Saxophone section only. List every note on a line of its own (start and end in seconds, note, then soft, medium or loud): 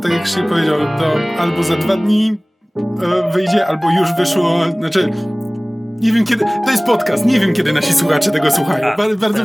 0.10 0.19 G#3 medium
0.10 0.19 D4 medium
0.10 0.19 F4 medium
0.10 0.19 B4 medium
0.30 0.42 F3 medium
0.30 0.42 B3 medium
0.30 0.42 D4 medium
0.30 0.42 G4 medium
0.44 0.77 F3 medium
0.44 0.79 B3 medium
0.44 0.77 D4 medium
0.44 0.77 G#4 medium
0.78 0.99 F3 medium
0.78 0.99 A#3 medium
0.78 0.99 D4 medium
0.78 0.99 G#4 medium
1.01 1.13 G#3 medium
1.01 1.13 D4 medium
1.01 1.13 F4 medium
1.01 1.14 C5 medium
1.14 1.34 G#3 medium
1.14 1.34 D4 medium
1.14 1.34 F4 medium
1.14 1.34 A#4 loud
1.37 2.06 F3 medium
1.37 2.06 C4 medium
1.37 2.06 D#4 medium
1.37 2.07 A4 medium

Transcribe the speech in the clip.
tak jak Krzysiek powiedział, to albo za dwa dni e, wyjdzie, albo już wyszło, znaczy nie wiem kiedy, to jest podcast, nie wiem kiedy nasi słuchacze tego słuchają. A, bardzo